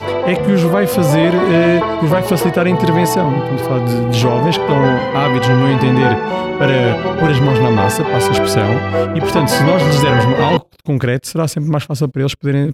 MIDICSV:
0, 0, Header, 1, 11, 480
1, 0, Start_track
1, 0, Key_signature, 1, "minor"
1, 0, Tempo, 583090
1, 771, Time_signature, 2, 2, 24, 8
1, 1736, Tempo, 602410
1, 4136, Tempo, 583090
1, 8622, End_track
2, 0, Start_track
2, 0, Title_t, "Oboe"
2, 0, Program_c, 0, 68
2, 3902, Note_on_c, 0, 79, 45
2, 3986, Note_off_c, 0, 79, 0
2, 4378, Note_on_c, 0, 79, 44
2, 4465, Note_off_c, 0, 79, 0
2, 4869, Note_on_c, 0, 78, 49
2, 4955, Note_off_c, 0, 78, 0
2, 5349, Note_on_c, 0, 78, 44
2, 5435, Note_off_c, 0, 78, 0
2, 5830, Note_on_c, 0, 79, 47
2, 5916, Note_off_c, 0, 79, 0
2, 6311, Note_on_c, 0, 79, 52
2, 6396, Note_off_c, 0, 79, 0
2, 6788, Note_on_c, 0, 76, 55
2, 6873, Note_off_c, 0, 76, 0
2, 7268, Note_on_c, 0, 76, 53
2, 7352, Note_off_c, 0, 76, 0
2, 7744, Note_on_c, 0, 79, 57
2, 7830, Note_off_c, 0, 79, 0
2, 8223, Note_on_c, 0, 79, 54
2, 8309, Note_off_c, 0, 79, 0
2, 8622, End_track
3, 0, Start_track
3, 0, Title_t, "Violin section"
3, 0, Program_c, 1, 48
3, 54, Note_on_c, 1, 74, 54
3, 232, Note_off_c, 1, 74, 0
3, 529, Note_on_c, 1, 74, 62
3, 708, Note_off_c, 1, 74, 0
3, 1013, Note_on_c, 1, 72, 62
3, 1191, Note_off_c, 1, 72, 0
3, 1492, Note_on_c, 1, 72, 58
3, 1673, Note_off_c, 1, 72, 0
3, 1979, Note_on_c, 1, 73, 57
3, 2153, Note_off_c, 1, 73, 0
3, 2460, Note_on_c, 1, 72, 54
3, 2637, Note_off_c, 1, 72, 0
3, 2937, Note_on_c, 1, 71, 50
3, 3119, Note_off_c, 1, 71, 0
3, 3424, Note_on_c, 1, 81, 54
3, 3425, Note_on_c, 1, 71, 46
3, 3488, Note_off_c, 1, 81, 0
3, 3604, Note_off_c, 1, 71, 0
3, 3668, Note_on_c, 1, 79, 54
3, 3715, Note_off_c, 1, 79, 0
3, 3786, Note_on_c, 1, 81, 52
3, 3832, Note_off_c, 1, 81, 0
3, 3907, Note_on_c, 1, 83, 52
3, 3953, Note_off_c, 1, 83, 0
3, 4028, Note_on_c, 1, 84, 68
3, 4073, Note_off_c, 1, 84, 0
3, 4141, Note_on_c, 1, 83, 61
3, 4613, Note_off_c, 1, 83, 0
3, 4625, Note_on_c, 1, 81, 60
3, 5097, Note_off_c, 1, 81, 0
3, 5105, Note_on_c, 1, 78, 56
3, 5341, Note_off_c, 1, 78, 0
3, 5352, Note_on_c, 1, 78, 57
3, 5584, Note_on_c, 1, 76, 61
3, 5585, Note_off_c, 1, 78, 0
3, 5706, Note_off_c, 1, 76, 0
3, 5719, Note_on_c, 1, 78, 54
3, 5764, Note_off_c, 1, 78, 0
3, 5836, Note_on_c, 1, 79, 63
3, 5883, Note_off_c, 1, 79, 0
3, 5952, Note_on_c, 1, 83, 63
3, 5999, Note_off_c, 1, 83, 0
3, 6071, Note_on_c, 1, 81, 71
3, 6540, Note_off_c, 1, 81, 0
3, 6552, Note_on_c, 1, 79, 66
3, 7023, Note_on_c, 1, 76, 65
3, 7026, Note_off_c, 1, 79, 0
3, 7256, Note_off_c, 1, 76, 0
3, 7501, Note_on_c, 1, 79, 72
3, 7549, Note_off_c, 1, 79, 0
3, 7623, Note_on_c, 1, 81, 68
3, 7670, Note_off_c, 1, 81, 0
3, 7744, Note_on_c, 1, 83, 74
3, 7860, Note_off_c, 1, 83, 0
3, 7860, Note_on_c, 1, 85, 84
3, 7981, Note_off_c, 1, 85, 0
3, 7984, Note_on_c, 1, 83, 85
3, 8452, Note_off_c, 1, 83, 0
3, 8472, Note_on_c, 1, 82, 74
3, 8517, Note_off_c, 1, 82, 0
3, 8594, Note_on_c, 1, 83, 70
3, 8622, Note_off_c, 1, 83, 0
3, 8622, End_track
4, 0, Start_track
4, 0, Title_t, "Violin section"
4, 0, Program_c, 2, 48
4, 0, Note_on_c, 2, 64, 67
4, 290, Note_on_c, 2, 62, 58
4, 295, Note_off_c, 2, 64, 0
4, 355, Note_off_c, 2, 62, 0
4, 540, Note_on_c, 2, 65, 60
4, 762, Note_on_c, 2, 64, 82
4, 770, Note_off_c, 2, 65, 0
4, 1712, Note_off_c, 2, 64, 0
4, 1736, Note_on_c, 2, 66, 61
4, 2201, Note_off_c, 2, 66, 0
4, 2214, Note_on_c, 2, 66, 63
4, 2687, Note_off_c, 2, 66, 0
4, 2691, Note_on_c, 2, 67, 57
4, 3409, Note_off_c, 2, 67, 0
4, 3421, Note_on_c, 2, 81, 56
4, 3646, Note_off_c, 2, 81, 0
4, 3669, Note_on_c, 2, 79, 54
4, 3785, Note_off_c, 2, 79, 0
4, 3786, Note_on_c, 2, 81, 55
4, 3833, Note_off_c, 2, 81, 0
4, 3899, Note_on_c, 2, 83, 57
4, 4016, Note_off_c, 2, 83, 0
4, 4020, Note_on_c, 2, 84, 58
4, 4067, Note_off_c, 2, 84, 0
4, 4140, Note_on_c, 2, 83, 65
4, 4613, Note_off_c, 2, 83, 0
4, 4619, Note_on_c, 2, 81, 66
4, 5097, Note_on_c, 2, 78, 58
4, 5104, Note_off_c, 2, 81, 0
4, 5163, Note_off_c, 2, 78, 0
4, 5345, Note_on_c, 2, 78, 59
4, 5580, Note_on_c, 2, 76, 65
4, 5581, Note_off_c, 2, 78, 0
4, 5704, Note_off_c, 2, 76, 0
4, 5712, Note_on_c, 2, 78, 53
4, 5759, Note_off_c, 2, 78, 0
4, 5825, Note_on_c, 2, 79, 61
4, 5873, Note_off_c, 2, 79, 0
4, 5942, Note_on_c, 2, 83, 60
4, 6062, Note_off_c, 2, 83, 0
4, 6065, Note_on_c, 2, 81, 68
4, 6547, Note_off_c, 2, 81, 0
4, 6548, Note_on_c, 2, 79, 76
4, 7015, Note_off_c, 2, 79, 0
4, 7024, Note_on_c, 2, 76, 63
4, 7090, Note_off_c, 2, 76, 0
4, 7502, Note_on_c, 2, 79, 72
4, 7549, Note_off_c, 2, 79, 0
4, 7617, Note_on_c, 2, 81, 67
4, 7665, Note_off_c, 2, 81, 0
4, 7741, Note_on_c, 2, 83, 75
4, 7789, Note_off_c, 2, 83, 0
4, 7866, Note_on_c, 2, 85, 72
4, 7913, Note_off_c, 2, 85, 0
4, 7986, Note_on_c, 2, 83, 77
4, 8452, Note_off_c, 2, 83, 0
4, 8461, Note_on_c, 2, 82, 91
4, 8577, Note_off_c, 2, 82, 0
4, 8580, Note_on_c, 2, 83, 67
4, 8622, Note_off_c, 2, 83, 0
4, 8622, End_track
5, 0, Start_track
5, 0, Title_t, "Clarinet"
5, 0, Program_c, 3, 71
5, 3900, Note_on_c, 3, 71, 43
5, 3985, Note_off_c, 3, 71, 0
5, 4388, Note_on_c, 3, 71, 43
5, 4473, Note_off_c, 3, 71, 0
5, 4873, Note_on_c, 3, 71, 48
5, 4958, Note_off_c, 3, 71, 0
5, 5357, Note_on_c, 3, 71, 47
5, 5442, Note_off_c, 3, 71, 0
5, 5826, Note_on_c, 3, 71, 52
5, 5912, Note_off_c, 3, 71, 0
5, 6315, Note_on_c, 3, 71, 51
5, 6399, Note_off_c, 3, 71, 0
5, 6802, Note_on_c, 3, 71, 56
5, 6884, Note_off_c, 3, 71, 0
5, 7272, Note_on_c, 3, 71, 55
5, 7355, Note_off_c, 3, 71, 0
5, 7747, Note_on_c, 3, 73, 58
5, 7832, Note_off_c, 3, 73, 0
5, 8224, Note_on_c, 3, 73, 58
5, 8310, Note_off_c, 3, 73, 0
5, 8622, End_track
6, 0, Start_track
6, 0, Title_t, "French horn section"
6, 0, Program_c, 4, 60
6, 3902, Note_on_c, 4, 67, 48
6, 3903, Note_on_c, 4, 71, 45
6, 3986, Note_off_c, 4, 67, 0
6, 3987, Note_off_c, 4, 71, 0
6, 4382, Note_on_c, 4, 71, 46
6, 4386, Note_on_c, 4, 67, 46
6, 4469, Note_off_c, 4, 71, 0
6, 4471, Note_off_c, 4, 67, 0
6, 4879, Note_on_c, 4, 66, 48
6, 4881, Note_on_c, 4, 71, 48
6, 4963, Note_off_c, 4, 66, 0
6, 4964, Note_off_c, 4, 71, 0
6, 5358, Note_on_c, 4, 71, 44
6, 5361, Note_on_c, 4, 66, 46
6, 5442, Note_off_c, 4, 71, 0
6, 5444, Note_off_c, 4, 66, 0
6, 5840, Note_on_c, 4, 67, 49
6, 5841, Note_on_c, 4, 71, 46
6, 5924, Note_off_c, 4, 67, 0
6, 5924, Note_off_c, 4, 71, 0
6, 6319, Note_on_c, 4, 71, 48
6, 6320, Note_on_c, 4, 67, 50
6, 6403, Note_off_c, 4, 71, 0
6, 6404, Note_off_c, 4, 67, 0
6, 6792, Note_on_c, 4, 64, 53
6, 6799, Note_on_c, 4, 71, 50
6, 6876, Note_off_c, 4, 64, 0
6, 6881, Note_off_c, 4, 71, 0
6, 7276, Note_on_c, 4, 71, 56
6, 7277, Note_on_c, 4, 64, 54
6, 7358, Note_off_c, 4, 71, 0
6, 7359, Note_off_c, 4, 64, 0
6, 7762, Note_on_c, 4, 73, 56
6, 7766, Note_on_c, 4, 67, 60
6, 7843, Note_off_c, 4, 73, 0
6, 7846, Note_off_c, 4, 67, 0
6, 8242, Note_on_c, 4, 73, 56
6, 8243, Note_on_c, 4, 67, 62
6, 8323, Note_off_c, 4, 73, 0
6, 8324, Note_off_c, 4, 67, 0
6, 8622, End_track
7, 0, Start_track
7, 0, Title_t, "Viola section"
7, 0, Program_c, 5, 48
7, 51, Note_on_c, 5, 71, 54
7, 53, Note_on_c, 5, 65, 58
7, 231, Note_off_c, 5, 71, 0
7, 232, Note_off_c, 5, 65, 0
7, 525, Note_on_c, 5, 71, 68
7, 527, Note_on_c, 5, 65, 63
7, 706, Note_off_c, 5, 71, 0
7, 707, Note_off_c, 5, 65, 0
7, 1008, Note_on_c, 5, 64, 60
7, 1009, Note_on_c, 5, 69, 57
7, 1188, Note_off_c, 5, 64, 0
7, 1188, Note_off_c, 5, 69, 0
7, 1497, Note_on_c, 5, 69, 59
7, 1498, Note_on_c, 5, 64, 66
7, 1676, Note_off_c, 5, 64, 0
7, 1676, Note_off_c, 5, 69, 0
7, 1974, Note_on_c, 5, 64, 54
7, 1974, Note_on_c, 5, 66, 54
7, 2150, Note_off_c, 5, 64, 0
7, 2150, Note_off_c, 5, 66, 0
7, 2449, Note_on_c, 5, 66, 55
7, 2451, Note_on_c, 5, 63, 54
7, 2631, Note_off_c, 5, 66, 0
7, 2632, Note_off_c, 5, 63, 0
7, 2942, Note_on_c, 5, 64, 46
7, 2942, Note_on_c, 5, 67, 44
7, 3122, Note_off_c, 5, 64, 0
7, 3122, Note_off_c, 5, 67, 0
7, 3428, Note_on_c, 5, 64, 48
7, 3428, Note_on_c, 5, 67, 49
7, 3605, Note_off_c, 5, 64, 0
7, 3606, Note_off_c, 5, 67, 0
7, 3665, Note_on_c, 5, 71, 58
7, 4105, Note_off_c, 5, 71, 0
7, 4144, Note_on_c, 5, 67, 62
7, 4615, Note_off_c, 5, 67, 0
7, 4625, Note_on_c, 5, 66, 56
7, 4862, Note_on_c, 5, 67, 52
7, 4865, Note_off_c, 5, 66, 0
7, 4928, Note_off_c, 5, 67, 0
7, 5103, Note_on_c, 5, 66, 58
7, 5577, Note_off_c, 5, 66, 0
7, 5591, Note_on_c, 5, 67, 60
7, 6068, Note_off_c, 5, 67, 0
7, 6070, Note_on_c, 5, 69, 69
7, 6304, Note_off_c, 5, 69, 0
7, 6310, Note_on_c, 5, 67, 64
7, 6376, Note_off_c, 5, 67, 0
7, 6557, Note_on_c, 5, 71, 70
7, 6786, Note_off_c, 5, 71, 0
7, 6798, Note_on_c, 5, 64, 63
7, 7025, Note_off_c, 5, 64, 0
7, 7025, Note_on_c, 5, 67, 67
7, 7262, Note_off_c, 5, 67, 0
7, 7263, Note_on_c, 5, 66, 70
7, 7329, Note_off_c, 5, 66, 0
7, 7504, Note_on_c, 5, 64, 68
7, 7973, Note_off_c, 5, 64, 0
7, 7987, Note_on_c, 5, 67, 71
7, 8052, Note_off_c, 5, 67, 0
7, 8219, Note_on_c, 5, 69, 71
7, 8284, Note_off_c, 5, 69, 0
7, 8462, Note_on_c, 5, 70, 78
7, 8622, Note_off_c, 5, 70, 0
7, 8622, End_track
8, 0, Start_track
8, 0, Title_t, "Bassoon"
8, 0, Program_c, 6, 70
8, 60, Note_on_c, 6, 59, 76
8, 175, Note_off_c, 6, 59, 0
8, 185, Note_on_c, 6, 60, 80
8, 237, Note_off_c, 6, 60, 0
8, 297, Note_on_c, 6, 59, 79
8, 773, Note_on_c, 6, 60, 90
8, 785, Note_off_c, 6, 59, 0
8, 899, Note_on_c, 6, 62, 80
8, 912, Note_off_c, 6, 60, 0
8, 1013, Note_off_c, 6, 62, 0
8, 1018, Note_on_c, 6, 64, 76
8, 1070, Note_off_c, 6, 64, 0
8, 1132, Note_on_c, 6, 66, 79
8, 1186, Note_off_c, 6, 66, 0
8, 1255, Note_on_c, 6, 64, 85
8, 1486, Note_off_c, 6, 64, 0
8, 1491, Note_on_c, 6, 57, 71
8, 1601, Note_off_c, 6, 57, 0
8, 1730, Note_on_c, 6, 54, 78
8, 1785, Note_off_c, 6, 54, 0
8, 1851, Note_on_c, 6, 56, 61
8, 1967, Note_off_c, 6, 56, 0
8, 1972, Note_on_c, 6, 58, 69
8, 2025, Note_off_c, 6, 58, 0
8, 2093, Note_on_c, 6, 59, 72
8, 2147, Note_off_c, 6, 59, 0
8, 2213, Note_on_c, 6, 57, 68
8, 2686, Note_off_c, 6, 57, 0
8, 2692, Note_on_c, 6, 52, 62
8, 3409, Note_off_c, 6, 52, 0
8, 3431, Note_on_c, 6, 57, 59
8, 3668, Note_on_c, 6, 55, 61
8, 3680, Note_off_c, 6, 57, 0
8, 3781, Note_off_c, 6, 55, 0
8, 3786, Note_on_c, 6, 57, 65
8, 3888, Note_off_c, 6, 57, 0
8, 3892, Note_on_c, 6, 59, 64
8, 3947, Note_off_c, 6, 59, 0
8, 4015, Note_on_c, 6, 60, 67
8, 4132, Note_off_c, 6, 60, 0
8, 4137, Note_on_c, 6, 59, 76
8, 4620, Note_on_c, 6, 57, 74
8, 4632, Note_off_c, 6, 59, 0
8, 5104, Note_off_c, 6, 57, 0
8, 5108, Note_on_c, 6, 54, 65
8, 5216, Note_off_c, 6, 54, 0
8, 5350, Note_on_c, 6, 54, 60
8, 5584, Note_off_c, 6, 54, 0
8, 5588, Note_on_c, 6, 52, 76
8, 5642, Note_off_c, 6, 52, 0
8, 5717, Note_on_c, 6, 54, 59
8, 5768, Note_off_c, 6, 54, 0
8, 5830, Note_on_c, 6, 55, 61
8, 5883, Note_off_c, 6, 55, 0
8, 5958, Note_on_c, 6, 59, 69
8, 6072, Note_on_c, 6, 57, 80
8, 6084, Note_off_c, 6, 59, 0
8, 6549, Note_on_c, 6, 55, 81
8, 6562, Note_off_c, 6, 57, 0
8, 7025, Note_off_c, 6, 55, 0
8, 7036, Note_on_c, 6, 52, 67
8, 7140, Note_off_c, 6, 52, 0
8, 7511, Note_on_c, 6, 55, 87
8, 7563, Note_off_c, 6, 55, 0
8, 7624, Note_on_c, 6, 57, 76
8, 7677, Note_off_c, 6, 57, 0
8, 7749, Note_on_c, 6, 59, 81
8, 7801, Note_off_c, 6, 59, 0
8, 7875, Note_on_c, 6, 61, 85
8, 7982, Note_off_c, 6, 61, 0
8, 7986, Note_on_c, 6, 59, 98
8, 8453, Note_off_c, 6, 59, 0
8, 8466, Note_on_c, 6, 58, 98
8, 8518, Note_off_c, 6, 58, 0
8, 8594, Note_on_c, 6, 59, 78
8, 8622, Note_off_c, 6, 59, 0
8, 8622, End_track
9, 0, Start_track
9, 0, Title_t, "Cello section"
9, 0, Program_c, 7, 48
9, 0, Note_on_c, 7, 43, 74
9, 189, Note_off_c, 7, 43, 0
9, 286, Note_on_c, 7, 38, 67
9, 667, Note_off_c, 7, 38, 0
9, 763, Note_on_c, 7, 45, 68
9, 1146, Note_off_c, 7, 45, 0
9, 1242, Note_on_c, 7, 40, 66
9, 1629, Note_off_c, 7, 40, 0
9, 1733, Note_on_c, 7, 46, 69
9, 2109, Note_off_c, 7, 46, 0
9, 2200, Note_on_c, 7, 47, 54
9, 2587, Note_off_c, 7, 47, 0
9, 2685, Note_on_c, 7, 40, 60
9, 3076, Note_off_c, 7, 40, 0
9, 3175, Note_on_c, 7, 47, 48
9, 3225, Note_off_c, 7, 47, 0
9, 3302, Note_on_c, 7, 48, 40
9, 3417, Note_on_c, 7, 50, 56
9, 3417, Note_on_c, 7, 57, 57
9, 3422, Note_off_c, 7, 48, 0
9, 3467, Note_off_c, 7, 50, 0
9, 3480, Note_off_c, 7, 57, 0
9, 3541, Note_on_c, 7, 52, 46
9, 3590, Note_off_c, 7, 52, 0
9, 3658, Note_on_c, 7, 55, 50
9, 3707, Note_off_c, 7, 55, 0
9, 3772, Note_on_c, 7, 57, 53
9, 3822, Note_off_c, 7, 57, 0
9, 3891, Note_on_c, 7, 59, 55
9, 4011, Note_off_c, 7, 59, 0
9, 4011, Note_on_c, 7, 60, 54
9, 4059, Note_off_c, 7, 60, 0
9, 4124, Note_on_c, 7, 59, 60
9, 4604, Note_off_c, 7, 59, 0
9, 4614, Note_on_c, 7, 57, 65
9, 5097, Note_on_c, 7, 54, 53
9, 5102, Note_off_c, 7, 57, 0
9, 5162, Note_off_c, 7, 54, 0
9, 5338, Note_on_c, 7, 54, 63
9, 5578, Note_off_c, 7, 54, 0
9, 5580, Note_on_c, 7, 52, 62
9, 5630, Note_off_c, 7, 52, 0
9, 5700, Note_on_c, 7, 54, 57
9, 5750, Note_off_c, 7, 54, 0
9, 5820, Note_on_c, 7, 55, 56
9, 5870, Note_off_c, 7, 55, 0
9, 5943, Note_on_c, 7, 59, 56
9, 5992, Note_off_c, 7, 59, 0
9, 6064, Note_on_c, 7, 57, 62
9, 6536, Note_off_c, 7, 57, 0
9, 6547, Note_on_c, 7, 55, 69
9, 7014, Note_off_c, 7, 55, 0
9, 7024, Note_on_c, 7, 52, 56
9, 7090, Note_off_c, 7, 52, 0
9, 7501, Note_on_c, 7, 55, 74
9, 7548, Note_off_c, 7, 55, 0
9, 7622, Note_on_c, 7, 57, 69
9, 7670, Note_off_c, 7, 57, 0
9, 7742, Note_on_c, 7, 59, 75
9, 7789, Note_off_c, 7, 59, 0
9, 7861, Note_on_c, 7, 61, 75
9, 7909, Note_off_c, 7, 61, 0
9, 7983, Note_on_c, 7, 59, 77
9, 8451, Note_off_c, 7, 59, 0
9, 8459, Note_on_c, 7, 58, 78
9, 8576, Note_off_c, 7, 58, 0
9, 8579, Note_on_c, 7, 59, 76
9, 8622, Note_off_c, 7, 59, 0
9, 8622, End_track
10, 0, Start_track
10, 0, Title_t, "Double bass section"
10, 0, Program_c, 8, 48
10, 0, Note_on_c, 8, 31, 77
10, 190, Note_off_c, 8, 31, 0
10, 291, Note_on_c, 8, 38, 70
10, 670, Note_off_c, 8, 38, 0
10, 771, Note_on_c, 8, 33, 75
10, 1150, Note_off_c, 8, 33, 0
10, 1244, Note_on_c, 8, 28, 63
10, 1630, Note_off_c, 8, 28, 0
10, 1732, Note_on_c, 8, 34, 67
10, 2109, Note_off_c, 8, 34, 0
10, 2211, Note_on_c, 8, 35, 63
10, 2593, Note_off_c, 8, 35, 0
10, 2695, Note_on_c, 8, 28, 56
10, 3081, Note_off_c, 8, 28, 0
10, 3182, Note_on_c, 8, 35, 54
10, 3564, Note_off_c, 8, 35, 0
10, 3665, Note_on_c, 8, 40, 58
10, 4058, Note_off_c, 8, 40, 0
10, 4136, Note_on_c, 8, 35, 57
10, 4540, Note_off_c, 8, 35, 0
10, 4615, Note_on_c, 8, 39, 55
10, 5021, Note_off_c, 8, 39, 0
10, 5110, Note_on_c, 8, 39, 55
10, 5509, Note_off_c, 8, 39, 0
10, 5592, Note_on_c, 8, 40, 57
10, 5989, Note_off_c, 8, 40, 0
10, 6075, Note_on_c, 8, 35, 57
10, 6471, Note_off_c, 8, 35, 0
10, 6559, Note_on_c, 8, 43, 64
10, 6951, Note_off_c, 8, 43, 0
10, 7030, Note_on_c, 8, 43, 67
10, 7423, Note_off_c, 8, 43, 0
10, 7512, Note_on_c, 8, 40, 78
10, 7886, Note_off_c, 8, 40, 0
10, 7985, Note_on_c, 8, 40, 77
10, 8362, Note_off_c, 8, 40, 0
10, 8463, Note_on_c, 8, 42, 74
10, 8622, Note_off_c, 8, 42, 0
10, 8622, End_track
11, 0, Start_track
11, 0, Title_t, "Tuba"
11, 0, Program_c, 10, 58
11, 3659, Note_on_c, 10, 28, 55
11, 4055, Note_off_c, 10, 28, 0
11, 4135, Note_on_c, 10, 35, 58
11, 4539, Note_off_c, 10, 35, 0
11, 4620, Note_on_c, 10, 39, 61
11, 5024, Note_off_c, 10, 39, 0
11, 5106, Note_on_c, 10, 39, 59
11, 5507, Note_off_c, 10, 39, 0
11, 5589, Note_on_c, 10, 28, 59
11, 5987, Note_off_c, 10, 28, 0
11, 6070, Note_on_c, 10, 35, 65
11, 6469, Note_off_c, 10, 35, 0
11, 6546, Note_on_c, 10, 31, 68
11, 6944, Note_off_c, 10, 31, 0
11, 7027, Note_on_c, 10, 31, 68
11, 7421, Note_off_c, 10, 31, 0
11, 7505, Note_on_c, 10, 28, 69
11, 7882, Note_off_c, 10, 28, 0
11, 7986, Note_on_c, 10, 28, 76
11, 8362, Note_off_c, 10, 28, 0
11, 8458, Note_on_c, 10, 30, 83
11, 8622, Note_off_c, 10, 30, 0
11, 8622, End_track
0, 0, End_of_file